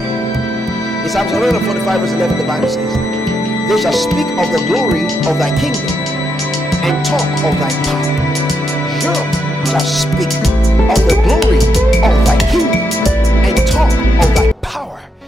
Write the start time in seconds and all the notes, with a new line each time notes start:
0.00 C3 G3 A3 E4 G4 B6
0.05 C5
0.35 low conga
0.67 open hi-hat, high conga
1.32 E4, open hi-hat
1.51 high conga
1.61 A3 E4
1.65 G4 D5
1.83 open hi-hat, cabasa
1.98 open hi-hat, cabasa
2.16 open hi-hat
2.30 high conga
2.48 open hi-hat, cabasa
2.59 A3 D4 E4, open hi-hat
2.63 G4 A4 C5, cabasa
2.81 cabasa
2.95 low conga
3.13 open hi-hat, cabasa
3.27 open hi-hat, high conga, cabasa
3.45 open hi-hat, cabasa
3.78 open hi-hat, cabasa
3.92 B4, open hi-hat, cabasa
4.11 open hi-hat, high conga, cabasa
4.43 open hi-hat, cabasa
4.58 open hi-hat, cabasa
4.76 open hi-hat, cabasa
4.89 A3 E4 G4 D5, high conga
5.09 open hi-hat, cabasa
5.20 D3 G3 C4 E4, open hi-hat
5.24 G4 E5, cabasa
5.43 cabasa
5.56 low conga
5.74 open hi-hat, cabasa
5.88 open hi-hat, high conga, cabasa
6.06 open hi-hat, cabasa
6.39 open hi-hat, cabasa
6.54 open hi-hat, cabasa
6.72 open hi-hat, high conga, cabasa
6.83 D3 C4
6.87 G4 F#5
7.05 open hi-hat, cabasa
7.19 open hi-hat, cabasa
7.37 open hi-hat, cabasa
7.52 high conga
7.70 open hi-hat, cabasa
7.81 D3 C4, open hi-hat
7.85 G4 B4 D5, cabasa
8.03 cabasa
8.18 low conga
8.35 open hi-hat, cabasa
8.50 open hi-hat, high conga, cabasa
8.68 open hi-hat, cabasa
9.01 open hi-hat, cabasa
9.15 open hi-hat, cabasa
9.33 open hi-hat, high conga, cabasa
9.62 D3 C4, open hi-hat, cabasa
9.67 G4 E5
9.80 open hi-hat, cabasa
9.98 open hi-hat, cabasa
10.12 high conga
10.31 open hi-hat, cabasa
10.41 A1 A3 E4, kick, open hi-hat, cabasa
10.45 C3 G3 A3 E4 G4 C5
10.64 cabasa
10.79 A4
10.96 A1 G4, open hi-hat, high conga, low conga, cabasa
11.10 A4, kick, open hi-hat, cabasa, claves
11.29 cabasa
11.42 A1, finger snap
11.60 open hi-hat, low conga, cabasa
11.75 C5, kick, open hi-hat, cabasa
11.93 open hi-hat, high conga, cabasa, claves
12.05 A3 E4
12.09 G4 D5
12.26 open hi-hat, low conga, cabasa
12.40 E1 E5, finger snap, kick, open hi-hat, cabasa
12.59 cabasa
12.73 high conga, claves
12.91 open hi-hat, cabasa
13.02 A1 A3 B3 E4 D5, kick, open hi-hat, cabasa
13.07 G4 B4
13.24 cabasa
13.56 A1 C5, open hi-hat, high conga, low conga, cabasa, claves
13.71 B4, kick, open hi-hat, cabasa
13.90 cabasa
14.03 A1
14.21 A4, open hi-hat, low conga, cabasa
14.36 A4, kick, open hi-hat, cabasa, claves